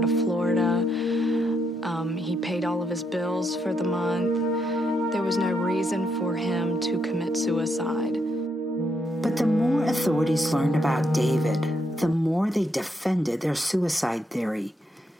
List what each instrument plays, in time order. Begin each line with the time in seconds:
Already playing: analog synth pad A#3 D#4 A#4
1.50 analog synth pad D#4
2.69 analog synth pad A#4
3.42 analog synth pad A#3
8.78 bass clarinet E3
10.59 bass clarinet D#3
11.04 analog synth pad G#4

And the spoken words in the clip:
to Florida. Um, he paid all of his bills for the month. There was no reason for him to commit suicide. But the more authorities learned about David, the more they defended their suicide theory.